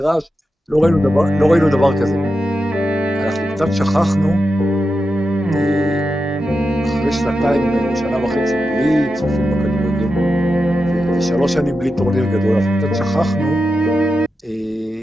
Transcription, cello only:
0, 0, Header, 1, 2, 480
1, 0, Start_track
1, 0, Key_signature, -2, "minor"
1, 0, Tempo, 938967
1, 423, Time_signature, 3, 2, 24, 8
1, 3300, Tempo, 924499
1, 7353, End_track
2, 0, Start_track
2, 0, Title_t, "Cello"
2, 0, Program_c, 0, 42
2, 420, Note_on_c, 0, 50, 37
2, 1148, Note_on_c, 0, 58, 41
2, 1155, Note_off_c, 0, 50, 0
2, 1391, Note_on_c, 0, 57, 47
2, 1398, Note_off_c, 0, 58, 0
2, 1856, Note_off_c, 0, 57, 0
2, 1860, Note_on_c, 0, 55, 44
2, 2817, Note_on_c, 0, 50, 44
2, 2825, Note_off_c, 0, 55, 0
2, 3300, Note_off_c, 0, 50, 0
2, 3303, Note_on_c, 0, 58, 53
2, 4262, Note_on_c, 0, 57, 48
2, 4270, Note_off_c, 0, 58, 0
2, 4737, Note_off_c, 0, 57, 0
2, 4740, Note_on_c, 0, 55, 49
2, 5207, Note_off_c, 0, 55, 0
2, 5217, Note_on_c, 0, 53, 45
2, 5916, Note_off_c, 0, 53, 0
2, 6161, Note_on_c, 0, 55, 54
2, 6903, Note_on_c, 0, 63, 53
2, 6910, Note_off_c, 0, 55, 0
2, 7353, Note_off_c, 0, 63, 0
2, 7353, End_track
0, 0, End_of_file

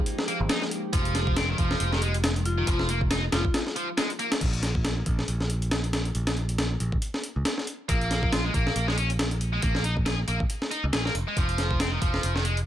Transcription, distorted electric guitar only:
0, 0, Header, 1, 2, 480
1, 0, Start_track
1, 0, Tempo, 434783
1, 1031, Time_signature, 4, 2, 24, 8
1, 13978, End_track
2, 0, Start_track
2, 0, Title_t, "Distorted electric guitar"
2, 0, Program_c, 0, 30
2, 310, Note_on_c, 0, 58, 77
2, 411, Note_off_c, 0, 58, 0
2, 548, Note_on_c, 0, 63, 87
2, 678, Note_off_c, 0, 63, 0
2, 1033, Note_on_c, 0, 53, 86
2, 1502, Note_off_c, 0, 53, 0
2, 1515, Note_on_c, 0, 60, 81
2, 1635, Note_off_c, 0, 60, 0
2, 1647, Note_on_c, 0, 51, 104
2, 1741, Note_off_c, 0, 51, 0
2, 1752, Note_on_c, 0, 53, 79
2, 2114, Note_off_c, 0, 53, 0
2, 2129, Note_on_c, 0, 51, 78
2, 2222, Note_off_c, 0, 51, 0
2, 2232, Note_on_c, 0, 56, 80
2, 2360, Note_off_c, 0, 56, 0
2, 2847, Note_on_c, 0, 51, 81
2, 2924, Note_off_c, 0, 51, 0
2, 2954, Note_on_c, 0, 53, 82
2, 3182, Note_off_c, 0, 53, 0
2, 3197, Note_on_c, 0, 58, 80
2, 3294, Note_off_c, 0, 58, 0
2, 3434, Note_on_c, 0, 63, 85
2, 3561, Note_off_c, 0, 63, 0
2, 3675, Note_on_c, 0, 53, 76
2, 3773, Note_off_c, 0, 53, 0
2, 4154, Note_on_c, 0, 53, 79
2, 4275, Note_off_c, 0, 53, 0
2, 4391, Note_on_c, 0, 56, 100
2, 4513, Note_off_c, 0, 56, 0
2, 4631, Note_on_c, 0, 58, 81
2, 4731, Note_off_c, 0, 58, 0
2, 8712, Note_on_c, 0, 58, 78
2, 9181, Note_off_c, 0, 58, 0
2, 9192, Note_on_c, 0, 65, 75
2, 9314, Note_off_c, 0, 65, 0
2, 9327, Note_on_c, 0, 56, 97
2, 9420, Note_off_c, 0, 56, 0
2, 9434, Note_on_c, 0, 58, 74
2, 9795, Note_off_c, 0, 58, 0
2, 9809, Note_on_c, 0, 56, 79
2, 9902, Note_off_c, 0, 56, 0
2, 9906, Note_on_c, 0, 61, 74
2, 10038, Note_off_c, 0, 61, 0
2, 10525, Note_on_c, 0, 56, 75
2, 10603, Note_off_c, 0, 56, 0
2, 10631, Note_on_c, 0, 58, 79
2, 10860, Note_off_c, 0, 58, 0
2, 10868, Note_on_c, 0, 63, 77
2, 10970, Note_off_c, 0, 63, 0
2, 11108, Note_on_c, 0, 68, 76
2, 11238, Note_off_c, 0, 68, 0
2, 11351, Note_on_c, 0, 58, 75
2, 11451, Note_off_c, 0, 58, 0
2, 11830, Note_on_c, 0, 63, 77
2, 11960, Note_off_c, 0, 63, 0
2, 12071, Note_on_c, 0, 68, 74
2, 12171, Note_off_c, 0, 68, 0
2, 12202, Note_on_c, 0, 58, 67
2, 12281, Note_off_c, 0, 58, 0
2, 12447, Note_on_c, 0, 56, 74
2, 12546, Note_off_c, 0, 56, 0
2, 12551, Note_on_c, 0, 53, 78
2, 13021, Note_off_c, 0, 53, 0
2, 13029, Note_on_c, 0, 60, 76
2, 13152, Note_off_c, 0, 60, 0
2, 13160, Note_on_c, 0, 51, 100
2, 13257, Note_off_c, 0, 51, 0
2, 13267, Note_on_c, 0, 53, 72
2, 13631, Note_off_c, 0, 53, 0
2, 13645, Note_on_c, 0, 51, 74
2, 13740, Note_off_c, 0, 51, 0
2, 13750, Note_on_c, 0, 56, 74
2, 13879, Note_off_c, 0, 56, 0
2, 13978, End_track
0, 0, End_of_file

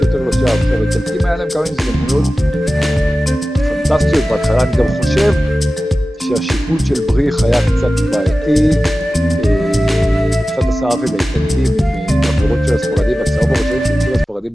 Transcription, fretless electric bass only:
0, 0, Header, 1, 2, 480
1, 0, Start_track
1, 0, Tempo, 588235
1, 22, Time_signature, 4, 2, 24, 8
1, 11621, End_track
2, 0, Start_track
2, 0, Title_t, "Fretless electric bass"
2, 0, Program_c, 0, 35
2, 18, Note_on_c, 0, 33, 93
2, 100, Note_off_c, 0, 33, 0
2, 262, Note_on_c, 0, 33, 87
2, 794, Note_off_c, 0, 33, 0
2, 1583, Note_on_c, 0, 38, 102
2, 1658, Note_off_c, 0, 38, 0
2, 1702, Note_on_c, 0, 36, 89
2, 1859, Note_off_c, 0, 36, 0
2, 1938, Note_on_c, 0, 38, 90
2, 2020, Note_off_c, 0, 38, 0
2, 2183, Note_on_c, 0, 38, 91
2, 2715, Note_off_c, 0, 38, 0
2, 3138, Note_on_c, 0, 38, 80
2, 3220, Note_off_c, 0, 38, 0
2, 3264, Note_on_c, 0, 38, 88
2, 3339, Note_off_c, 0, 38, 0
2, 3619, Note_on_c, 0, 33, 75
2, 3777, Note_off_c, 0, 33, 0
2, 3862, Note_on_c, 0, 38, 97
2, 3942, Note_off_c, 0, 38, 0
2, 4101, Note_on_c, 0, 38, 87
2, 4634, Note_off_c, 0, 38, 0
2, 5543, Note_on_c, 0, 36, 74
2, 5623, Note_off_c, 0, 36, 0
2, 5782, Note_on_c, 0, 33, 98
2, 5862, Note_off_c, 0, 33, 0
2, 6022, Note_on_c, 0, 33, 91
2, 6555, Note_off_c, 0, 33, 0
2, 6982, Note_on_c, 0, 33, 77
2, 7062, Note_off_c, 0, 33, 0
2, 7109, Note_on_c, 0, 33, 89
2, 7181, Note_off_c, 0, 33, 0
2, 7464, Note_on_c, 0, 40, 74
2, 7620, Note_off_c, 0, 40, 0
2, 7699, Note_on_c, 0, 33, 93
2, 7780, Note_off_c, 0, 33, 0
2, 7944, Note_on_c, 0, 33, 93
2, 8475, Note_off_c, 0, 33, 0
2, 9264, Note_on_c, 0, 38, 94
2, 9338, Note_off_c, 0, 38, 0
2, 9380, Note_on_c, 0, 36, 84
2, 9538, Note_off_c, 0, 36, 0
2, 9617, Note_on_c, 0, 38, 94
2, 9699, Note_off_c, 0, 38, 0
2, 9861, Note_on_c, 0, 38, 82
2, 10394, Note_off_c, 0, 38, 0
2, 10823, Note_on_c, 0, 38, 80
2, 10902, Note_off_c, 0, 38, 0
2, 10946, Note_on_c, 0, 38, 89
2, 11020, Note_off_c, 0, 38, 0
2, 11300, Note_on_c, 0, 33, 69
2, 11458, Note_off_c, 0, 33, 0
2, 11543, Note_on_c, 0, 38, 95
2, 11621, Note_off_c, 0, 38, 0
2, 11621, End_track
0, 0, End_of_file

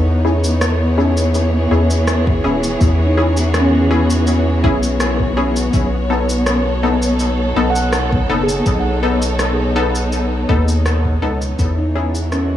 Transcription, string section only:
0, 0, Header, 1, 2, 480
1, 0, Start_track
1, 0, Tempo, 731707
1, 1842, Time_signature, 4, 2, 24, 8
1, 8245, End_track
2, 0, Start_track
2, 0, Title_t, "String section"
2, 0, Program_c, 0, 48
2, 0, Note_on_c, 0, 52, 84
2, 0, Note_on_c, 0, 59, 84
2, 0, Note_on_c, 0, 63, 83
2, 0, Note_on_c, 0, 73, 73
2, 541, Note_on_c, 0, 68, 76
2, 990, Note_on_c, 0, 66, 76
2, 1463, Note_off_c, 0, 63, 0
2, 3760, Note_off_c, 0, 52, 0
2, 3760, Note_on_c, 0, 47, 81
2, 3761, Note_off_c, 0, 68, 0
2, 4190, Note_on_c, 0, 69, 84
2, 4625, Note_on_c, 0, 63, 77
2, 5303, Note_off_c, 0, 66, 0
2, 7600, Note_on_c, 0, 52, 78
2, 7601, Note_off_c, 0, 47, 0
2, 7601, Note_off_c, 0, 69, 0
2, 8050, Note_on_c, 0, 66, 89
2, 8245, Note_off_c, 0, 52, 0
2, 8245, Note_off_c, 0, 59, 0
2, 8245, Note_off_c, 0, 63, 0
2, 8245, Note_off_c, 0, 66, 0
2, 8245, Note_off_c, 0, 73, 0
2, 8245, End_track
0, 0, End_of_file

